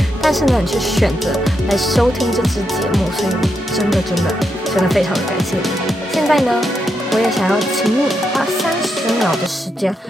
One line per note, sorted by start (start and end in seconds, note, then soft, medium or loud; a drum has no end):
0.00 0.25 F#1 medium
0.00 4.87 A3 medium
0.00 8.80 F#4 medium
0.00 0.93 G#4 medium
0.00 riser medium
0.23 0.33 E1 medium
0.23 0.35 C#5 loud
0.23 open hi-hat loud
0.36 0.45 F#1 medium
0.36 0.43 A4 medium
0.36 closed hi-hat medium
0.48 0.56 F#4 medium
0.48 kick loud
0.48 snare medium
0.48 closed hi-hat medium
0.73 0.82 F#1 medium
0.73 0.84 G#4 loud
0.73 open hi-hat medium
0.85 0.94 F#1 medium
0.85 0.90 G#4 medium
0.85 closed hi-hat medium
0.97 1.05 F#4 medium
0.97 4.87 A4 medium
0.97 kick loud
0.97 snare medium
0.97 closed hi-hat medium
1.10 1.17 A4 medium
1.10 closed hi-hat soft
1.22 1.31 F#1 medium
1.22 1.29 A4 medium
1.22 open hi-hat loud
1.34 1.43 F#1 medium
1.34 1.42 C#5 medium
1.34 closed hi-hat medium
1.46 1.54 C#5 medium
1.46 kick loud
1.46 snare medium
1.46 closed hi-hat medium
1.59 1.66 F#4 medium
1.59 kick medium
1.59 closed hi-hat soft
1.71 1.80 F#1 medium
1.71 open hi-hat loud
1.84 2.22 F#1 medium
1.84 closed hi-hat soft
1.96 2.03 C#5 medium
1.96 kick loud
1.96 snare medium
1.96 closed hi-hat medium
2.08 2.16 A4 medium
2.20 2.29 E1 loud
2.20 2.32 C#5 medium
2.20 open hi-hat loud
2.33 2.42 F#1 medium
2.33 2.44 F#4 medium
2.33 closed hi-hat medium
2.45 kick loud
2.45 snare medium
2.45 closed hi-hat medium
2.57 2.65 F#4 medium
2.69 2.79 F#1 medium
2.69 2.77 A5 medium
2.69 open hi-hat medium
2.82 2.91 F#1 medium
2.82 2.86 G#4 medium
2.82 closed hi-hat medium
2.94 kick loud
2.94 snare medium
2.94 closed hi-hat medium
3.06 3.14 A4 medium
3.06 closed hi-hat soft
3.19 3.28 F#1 medium
3.19 3.30 G#4 loud
3.19 open hi-hat loud
3.31 3.40 F#1 medium
3.31 closed hi-hat soft
3.43 3.51 F#4 medium
3.43 kick loud
3.43 snare medium
3.43 closed hi-hat medium
3.56 closed hi-hat soft
3.68 3.77 F#1 loud
3.68 open hi-hat medium
3.80 3.89 F#1 medium
3.80 3.85 G#4 medium
3.80 closed hi-hat soft
3.92 3.97 C#5 medium
3.92 kick loud
3.92 snare medium
3.92 closed hi-hat medium
4.17 4.26 F#2 loud
4.17 4.25 A4 medium
4.17 open hi-hat loud
4.29 4.38 F#1 medium
4.29 4.37 A4 medium
4.29 closed hi-hat soft
4.42 4.49 C#5 loud
4.42 kick loud
4.42 snare medium
4.42 closed hi-hat medium
4.54 4.61 F#4 medium
4.66 4.75 F#1 medium
4.66 4.74 C#5 medium
4.66 open hi-hat medium
4.79 4.87 E1 medium
4.79 4.90 A5 medium
4.79 closed hi-hat soft
4.91 8.80 C#4 medium
4.91 4.98 F#4 medium
4.91 6.86 B4 medium
4.91 kick loud
4.91 snare medium
4.91 closed hi-hat medium
5.03 5.11 C#5 medium
5.03 closed hi-hat soft
5.15 5.24 F#1 loud
5.15 5.23 C#5 medium
5.15 snare medium
5.15 open hi-hat loud
5.28 5.37 F#1 medium
5.28 5.35 F#5 medium
5.28 closed hi-hat soft
5.40 5.47 F#5 medium
5.40 kick loud
5.40 snare medium
5.40 closed hi-hat medium
5.52 5.57 F#4 medium
5.52 kick medium
5.52 closed hi-hat soft
5.65 5.74 F#1 loud
5.65 snare medium
5.65 open hi-hat medium
5.77 6.15 F#1 medium
5.77 closed hi-hat soft
5.89 5.97 F#4 medium
5.89 kick loud
5.89 snare medium
5.89 closed hi-hat medium
6.02 6.09 C#5 medium
6.14 6.23 E1 loud
6.14 6.21 C#5 medium
6.14 snare medium
6.14 open hi-hat loud
6.26 6.35 F#1 medium
6.26 6.34 F#5 medium
6.26 closed hi-hat medium
6.38 6.46 F#5 medium
6.38 kick loud
6.38 snare medium
6.38 closed hi-hat medium
6.51 6.55 F#4 medium
6.63 6.72 F#1 medium
6.63 snare medium
6.63 open hi-hat medium
6.75 6.84 F#1 medium
6.75 closed hi-hat medium
6.87 6.95 F#4 medium
6.87 8.82 C#5 medium
6.87 kick loud
6.87 snare medium
6.87 closed hi-hat medium
7.00 7.07 C#5 medium
7.00 closed hi-hat soft
7.12 7.21 F#1 loud
7.12 7.20 C#5 medium
7.12 snare medium
7.12 open hi-hat loud
7.24 7.33 F#1 medium
7.24 7.32 F#5 medium
7.24 closed hi-hat medium
7.37 7.44 F#5 medium
7.37 kick loud
7.37 snare medium
7.37 closed hi-hat medium
7.49 7.54 F#4 medium
7.49 closed hi-hat soft
7.61 7.70 F#1 loud
7.61 snare medium
7.61 open hi-hat medium
7.74 8.12 F#1 medium
7.74 closed hi-hat medium
7.86 7.93 F#4 medium
7.86 kick loud
7.86 snare medium
7.86 closed hi-hat medium
7.98 8.06 C#5 medium
8.10 8.20 E1 loud
8.10 8.18 C#5 medium
8.10 snare medium
8.10 open hi-hat loud
8.23 8.32 F#1 medium
8.23 8.30 F#5 medium
8.23 closed hi-hat medium
8.35 8.43 F#5 medium
8.35 kick loud
8.35 snare medium
8.35 closed hi-hat medium
8.47 8.52 F#4 medium
8.60 8.69 F#1 medium
8.60 snare medium
8.60 open hi-hat medium
8.72 8.81 F#1 medium
8.72 closed hi-hat medium
8.84 9.46 C#4 medium
8.84 9.46 E4 medium
8.84 8.92 F#4 medium
8.84 9.46 G#4 medium
8.84 kick loud
8.84 snare medium
8.84 closed hi-hat medium
8.97 9.04 C#5 medium
8.97 snare medium
8.97 closed hi-hat soft
9.09 9.18 F#1 loud
9.09 9.16 C#5 medium
9.09 snare medium
9.09 open hi-hat loud
9.21 9.30 F#1 medium
9.21 9.29 F#5 medium
9.21 snare medium
9.21 closed hi-hat medium
9.33 9.41 F#4 medium
9.33 kick loud
9.33 snare loud
9.33 closed hi-hat medium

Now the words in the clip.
但是呢，你却选择来收听这支节目，所以我真的真的真的非常的感谢你。现在呢，我也想要请你花三十秒的时间，